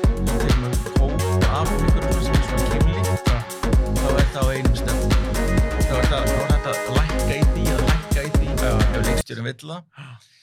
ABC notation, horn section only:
X:1
M:4/4
L:1/16
Q:"Swing 16ths" 1/4=130
K:G#phr
V:1 name="Horn section"
z12 z2 [CFAc] [CFAc]- | [CFAc]3 [CFAc]4- [CFAc] [CFAc]2 [CFAc] z4 z | z12 z2 [DGBd] [DGBd]- | [DGBd]3 [DGBd]4- [DGBd] [DGBd]2 [DGBd] z4 z |
z12 z2 [DGBd] [DGBd] |]